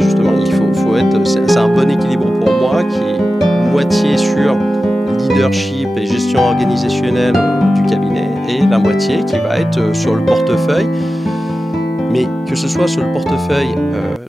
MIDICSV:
0, 0, Header, 1, 2, 480
1, 0, Start_track
1, 0, Tempo, 986842
1, 732, Time_signature, 4, 2, 24, 8
1, 1201, Tempo, 947867
1, 2641, Tempo, 1052632
1, 3121, Tempo, 975610
1, 6001, Tempo, 1018676
1, 6916, End_track
2, 0, Start_track
2, 0, Title_t, "Nylon-string guitar"
2, 0, Program_c, 0, 24
2, 0, Note_on_c, 0, 52, 67
2, 0, Note_on_c, 0, 60, 50
2, 0, Note_on_c, 0, 69, 108
2, 2, Note_on_c, 0, 55, 60
2, 116, Note_off_c, 0, 60, 0
2, 122, Note_on_c, 0, 60, 56
2, 248, Note_off_c, 0, 55, 0
2, 253, Note_on_c, 0, 55, 55
2, 367, Note_off_c, 0, 60, 0
2, 372, Note_on_c, 0, 60, 60
2, 473, Note_off_c, 0, 69, 0
2, 484, Note_off_c, 0, 55, 0
2, 485, Note_on_c, 0, 67, 92
2, 490, Note_on_c, 0, 55, 63
2, 603, Note_off_c, 0, 60, 0
2, 609, Note_on_c, 0, 60, 53
2, 713, Note_off_c, 0, 52, 0
2, 718, Note_off_c, 0, 67, 0
2, 720, Note_on_c, 0, 68, 89
2, 723, Note_on_c, 0, 53, 68
2, 730, Note_off_c, 0, 60, 0
2, 731, Note_off_c, 0, 55, 0
2, 845, Note_on_c, 0, 56, 64
2, 966, Note_on_c, 0, 60, 64
2, 1075, Note_off_c, 0, 56, 0
2, 1080, Note_on_c, 0, 56, 54
2, 1177, Note_off_c, 0, 68, 0
2, 1191, Note_off_c, 0, 60, 0
2, 1196, Note_on_c, 0, 60, 62
2, 1198, Note_on_c, 0, 72, 100
2, 1317, Note_off_c, 0, 56, 0
2, 1323, Note_on_c, 0, 56, 56
2, 1439, Note_off_c, 0, 60, 0
2, 1445, Note_on_c, 0, 60, 58
2, 1559, Note_off_c, 0, 56, 0
2, 1565, Note_on_c, 0, 56, 57
2, 1661, Note_off_c, 0, 53, 0
2, 1664, Note_off_c, 0, 72, 0
2, 1677, Note_on_c, 0, 74, 98
2, 1682, Note_on_c, 0, 53, 67
2, 1795, Note_off_c, 0, 60, 0
2, 1801, Note_on_c, 0, 60, 56
2, 1920, Note_off_c, 0, 56, 0
2, 1926, Note_on_c, 0, 56, 61
2, 2035, Note_off_c, 0, 60, 0
2, 2041, Note_on_c, 0, 60, 54
2, 2158, Note_off_c, 0, 56, 0
2, 2164, Note_on_c, 0, 56, 57
2, 2274, Note_off_c, 0, 60, 0
2, 2280, Note_on_c, 0, 60, 59
2, 2372, Note_off_c, 0, 74, 0
2, 2392, Note_off_c, 0, 56, 0
2, 2398, Note_on_c, 0, 56, 57
2, 2514, Note_off_c, 0, 60, 0
2, 2520, Note_on_c, 0, 60, 56
2, 2620, Note_off_c, 0, 53, 0
2, 2634, Note_on_c, 0, 71, 87
2, 2640, Note_on_c, 0, 43, 73
2, 2642, Note_off_c, 0, 56, 0
2, 2642, Note_off_c, 0, 60, 0
2, 2755, Note_on_c, 0, 55, 57
2, 2883, Note_on_c, 0, 67, 58
2, 3000, Note_on_c, 0, 59, 55
2, 3101, Note_off_c, 0, 71, 0
2, 3123, Note_on_c, 0, 50, 60
2, 3124, Note_on_c, 0, 79, 104
2, 3247, Note_off_c, 0, 55, 0
2, 3253, Note_on_c, 0, 55, 59
2, 3365, Note_off_c, 0, 67, 0
2, 3370, Note_on_c, 0, 67, 58
2, 3481, Note_off_c, 0, 59, 0
2, 3486, Note_on_c, 0, 59, 53
2, 3589, Note_off_c, 0, 43, 0
2, 3591, Note_off_c, 0, 79, 0
2, 3601, Note_off_c, 0, 50, 0
2, 3603, Note_on_c, 0, 77, 112
2, 3607, Note_on_c, 0, 50, 63
2, 3726, Note_off_c, 0, 55, 0
2, 3732, Note_on_c, 0, 55, 59
2, 3845, Note_off_c, 0, 67, 0
2, 3850, Note_on_c, 0, 67, 65
2, 3969, Note_off_c, 0, 59, 0
2, 3974, Note_on_c, 0, 59, 57
2, 4095, Note_off_c, 0, 50, 0
2, 4100, Note_on_c, 0, 50, 57
2, 4216, Note_off_c, 0, 55, 0
2, 4222, Note_on_c, 0, 55, 60
2, 4312, Note_off_c, 0, 77, 0
2, 4336, Note_off_c, 0, 67, 0
2, 4341, Note_on_c, 0, 76, 93
2, 4342, Note_on_c, 0, 67, 57
2, 4455, Note_off_c, 0, 59, 0
2, 4460, Note_on_c, 0, 59, 56
2, 4566, Note_off_c, 0, 76, 0
2, 4576, Note_off_c, 0, 59, 0
2, 4577, Note_off_c, 0, 67, 0
2, 4578, Note_off_c, 0, 50, 0
2, 4578, Note_off_c, 0, 55, 0
2, 4579, Note_on_c, 0, 74, 92
2, 4582, Note_on_c, 0, 45, 61
2, 4697, Note_on_c, 0, 52, 58
2, 4808, Note_on_c, 0, 64, 60
2, 4929, Note_on_c, 0, 60, 50
2, 5027, Note_off_c, 0, 74, 0
2, 5044, Note_on_c, 0, 72, 98
2, 5049, Note_off_c, 0, 45, 0
2, 5051, Note_on_c, 0, 57, 52
2, 5160, Note_off_c, 0, 52, 0
2, 5166, Note_on_c, 0, 52, 51
2, 5281, Note_off_c, 0, 64, 0
2, 5287, Note_on_c, 0, 64, 54
2, 5398, Note_off_c, 0, 60, 0
2, 5404, Note_on_c, 0, 60, 47
2, 5520, Note_off_c, 0, 57, 0
2, 5526, Note_on_c, 0, 57, 55
2, 5638, Note_off_c, 0, 52, 0
2, 5644, Note_on_c, 0, 52, 46
2, 5757, Note_off_c, 0, 64, 0
2, 5763, Note_on_c, 0, 64, 58
2, 5880, Note_off_c, 0, 60, 0
2, 5885, Note_on_c, 0, 60, 51
2, 6000, Note_off_c, 0, 57, 0
2, 6006, Note_on_c, 0, 57, 47
2, 6121, Note_off_c, 0, 52, 0
2, 6127, Note_on_c, 0, 52, 52
2, 6247, Note_off_c, 0, 64, 0
2, 6253, Note_on_c, 0, 64, 55
2, 6365, Note_off_c, 0, 60, 0
2, 6370, Note_on_c, 0, 60, 45
2, 6469, Note_off_c, 0, 72, 0
2, 6488, Note_off_c, 0, 57, 0
2, 6489, Note_off_c, 0, 52, 0
2, 6489, Note_off_c, 0, 64, 0
2, 6490, Note_off_c, 0, 60, 0
2, 6491, Note_on_c, 0, 41, 58
2, 6491, Note_on_c, 0, 69, 72
2, 6611, Note_on_c, 0, 50, 49
2, 6729, Note_on_c, 0, 62, 52
2, 6846, Note_on_c, 0, 60, 45
2, 6916, Note_off_c, 0, 41, 0
2, 6916, Note_off_c, 0, 50, 0
2, 6916, Note_off_c, 0, 60, 0
2, 6916, Note_off_c, 0, 62, 0
2, 6916, Note_off_c, 0, 69, 0
2, 6916, End_track
0, 0, End_of_file